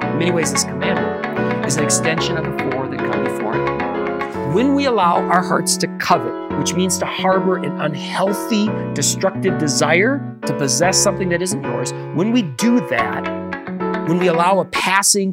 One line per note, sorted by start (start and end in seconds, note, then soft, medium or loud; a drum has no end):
0.01 0.32 B1 loud
0.01 2.16 D3 medium
0.01 0.69 A3 medium
0.01 2.16 A3 medium
0.01 0.12 B3 medium
0.01 2.16 B3 medium
0.01 0.70 D4 medium
0.01 2.16 F#4 medium
0.01 0.70 F#4 medium
0.01 0.70 B4 medium
0.29 muted clean electric guitar stroke soft
0.43 1.13 F#2 medium
0.43 0.52 C#4 medium
0.55 0.66 C#4 medium
0.82 0.94 A3 medium
0.82 0.94 D4 medium
0.82 0.94 F#4 medium
0.82 0.95 B4 medium
0.82 muted clean electric guitar stroke soft
0.97 1.06 A3 medium
0.97 1.30 A3 medium
0.97 1.30 D4 medium
0.97 1.30 F#4 medium
0.97 1.30 G#4 loud
1.24 1.33 B3 medium
1.36 1.57 B1 medium
1.36 1.71 A3 medium
1.36 1.71 D4 medium
1.36 1.71 F#4 medium
1.36 1.71 B4 loud
1.36 muted clean electric guitar stroke soft
1.51 1.60 B3 medium
1.64 2.04 B1 loud
1.64 1.74 A3 medium
1.78 2.11 A3 medium
1.78 2.11 D4 medium
1.78 2.11 F#4 medium
1.78 2.11 C#5 loud
1.78 muted clean electric guitar stroke soft
2.05 2.15 B3 medium
2.17 2.49 C#2 loud
2.17 4.32 C#3 medium
2.17 2.86 G#3 medium
2.17 4.32 G#3 medium
2.17 4.32 B3 medium
2.17 2.86 C#4 medium
2.17 2.28 C#4 medium
2.17 4.32 F4 medium
2.17 2.86 F4 medium
2.17 2.86 B4 medium
2.45 muted clean electric guitar stroke soft
2.59 3.29 G#1 medium
2.59 2.69 B3 medium
2.72 2.82 B3 medium
2.98 3.10 G#3 medium
2.98 3.11 C#4 medium
2.98 3.11 F4 medium
2.98 3.11 B4 medium
2.98 muted clean electric guitar stroke soft
3.13 3.46 G#3 medium
3.13 3.23 G#3 medium
3.13 3.46 C#4 medium
3.13 3.46 F4 medium
3.13 3.46 B4 loud
3.26 3.37 B3 medium
3.40 muted clean electric guitar stroke soft
3.52 3.80 C#2 medium
3.52 3.87 G#3 medium
3.52 3.87 C#4 medium
3.52 3.87 F4 medium
3.52 3.87 B4 loud
3.52 3.78 B5 medium
3.67 3.77 C#4 medium
3.80 4.20 F2 loud
3.80 3.91 B3 medium
3.80 4.05 G#5 medium
3.94 4.27 G#3 medium
3.94 4.27 C#4 medium
3.94 4.27 F4 medium
3.94 4.28 G#4 medium
4.07 4.32 F5 medium
4.07 muted clean electric guitar stroke soft
4.21 4.31 C#4 medium
4.34 4.85 F#2 loud
4.34 5.02 F#3 medium
4.34 5.02 E4 medium
4.34 5.02 A4 medium
5.03 5.12 F#3 medium
5.15 5.93 F#3 medium
5.15 5.96 F#3 medium
5.15 5.94 E4 medium
5.15 5.94 A4 medium
6.10 6.43 F#3 medium
6.10 6.44 E4 medium
6.10 6.44 G#4 medium
6.50 7.01 F#2 loud
6.50 7.18 F#3 medium
6.50 7.18 E4 medium
6.50 7.18 A#4 medium
7.19 7.28 F#3 medium
7.31 8.12 F#3 medium
7.31 8.10 F#3 medium
7.31 8.10 E4 medium
7.31 8.10 A#4 medium
8.26 8.60 F#3 medium
8.26 8.60 E4 medium
8.26 8.60 A#4 medium
8.66 9.17 B1 loud
8.66 9.34 A3 medium
8.66 9.34 D4 medium
8.66 9.35 B4 medium
9.35 9.44 B2 medium
9.47 10.28 B2 medium
9.47 10.26 A3 medium
9.47 10.26 D4 medium
9.47 10.26 F#4 medium
10.42 10.76 A3 medium
10.42 10.76 D4 medium
10.42 10.76 B4 medium
10.82 11.34 C#2 loud
10.82 11.50 F3 medium
10.82 11.51 C#4 medium
10.82 11.51 B4 medium
11.51 11.61 C#3 medium
11.63 12.44 C#3 medium
11.63 12.42 F3 medium
11.63 12.42 C#4 medium
11.63 12.42 B4 medium
12.59 12.92 F3 medium
12.59 12.92 C#4 medium
12.59 12.92 B4 medium
12.99 13.50 F#2 loud
12.99 13.67 F#3 medium
12.99 13.67 E4 medium
12.99 13.09 F#4 medium
12.99 13.67 A4 medium
13.13 muted clean electric guitar stroke soft
13.26 13.36 E4 medium
13.53 13.64 C#4 medium
13.67 13.77 F#3 medium
13.67 muted clean electric guitar stroke soft
13.80 14.58 F#3 medium
13.80 14.60 F#3 loud
13.80 14.58 E4 medium
13.80 14.59 A4 medium
13.94 14.04 A3 medium
14.07 muted clean electric guitar stroke soft
14.21 14.31 B3 medium
14.34 14.45 B3 medium
14.75 14.80 F#3 medium
14.75 14.80 C#4 medium
14.75 14.80 E4 medium
14.75 14.80 A4 medium